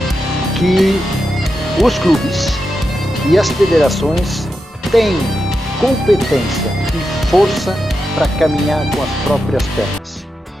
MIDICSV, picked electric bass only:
0, 0, Header, 1, 2, 480
1, 0, Start_track
1, 0, Tempo, 678733
1, 74, Time_signature, 4, 2, 24, 8
1, 7057, End_track
2, 0, Start_track
2, 0, Title_t, "Picked electric bass"
2, 0, Program_c, 0, 34
2, 72, Note_on_c, 0, 24, 90
2, 296, Note_off_c, 0, 24, 0
2, 303, Note_on_c, 0, 24, 71
2, 531, Note_off_c, 0, 24, 0
2, 542, Note_on_c, 0, 25, 98
2, 771, Note_off_c, 0, 25, 0
2, 787, Note_on_c, 0, 24, 79
2, 1013, Note_off_c, 0, 24, 0
2, 1035, Note_on_c, 0, 27, 90
2, 1257, Note_off_c, 0, 27, 0
2, 1273, Note_on_c, 0, 24, 75
2, 1496, Note_off_c, 0, 24, 0
2, 1513, Note_on_c, 0, 24, 69
2, 1736, Note_off_c, 0, 24, 0
2, 1755, Note_on_c, 0, 31, 89
2, 1978, Note_off_c, 0, 31, 0
2, 1994, Note_on_c, 0, 24, 80
2, 2217, Note_off_c, 0, 24, 0
2, 2228, Note_on_c, 0, 24, 69
2, 2454, Note_off_c, 0, 24, 0
2, 2472, Note_on_c, 0, 24, 84
2, 2696, Note_off_c, 0, 24, 0
2, 2709, Note_on_c, 0, 24, 85
2, 2934, Note_off_c, 0, 24, 0
2, 2957, Note_on_c, 0, 24, 71
2, 3179, Note_off_c, 0, 24, 0
2, 3428, Note_on_c, 0, 30, 87
2, 3654, Note_off_c, 0, 30, 0
2, 3665, Note_on_c, 0, 24, 75
2, 3892, Note_off_c, 0, 24, 0
2, 3914, Note_on_c, 0, 24, 82
2, 4137, Note_off_c, 0, 24, 0
2, 4153, Note_on_c, 0, 24, 73
2, 4376, Note_off_c, 0, 24, 0
2, 4386, Note_on_c, 0, 25, 95
2, 4612, Note_off_c, 0, 25, 0
2, 4629, Note_on_c, 0, 24, 78
2, 4854, Note_off_c, 0, 24, 0
2, 4871, Note_on_c, 0, 27, 92
2, 5095, Note_off_c, 0, 27, 0
2, 5110, Note_on_c, 0, 24, 95
2, 5334, Note_off_c, 0, 24, 0
2, 5341, Note_on_c, 0, 24, 81
2, 5570, Note_off_c, 0, 24, 0
2, 5594, Note_on_c, 0, 31, 89
2, 5816, Note_off_c, 0, 31, 0
2, 5834, Note_on_c, 0, 24, 74
2, 6056, Note_off_c, 0, 24, 0
2, 6066, Note_on_c, 0, 24, 79
2, 6292, Note_off_c, 0, 24, 0
2, 6305, Note_on_c, 0, 24, 95
2, 6531, Note_off_c, 0, 24, 0
2, 6547, Note_on_c, 0, 24, 86
2, 6772, Note_off_c, 0, 24, 0
2, 6787, Note_on_c, 0, 31, 90
2, 7057, Note_off_c, 0, 31, 0
2, 7057, End_track
0, 0, End_of_file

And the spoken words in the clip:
que os clubes e as federações têm competência e força para caminhar com as próprias pernas.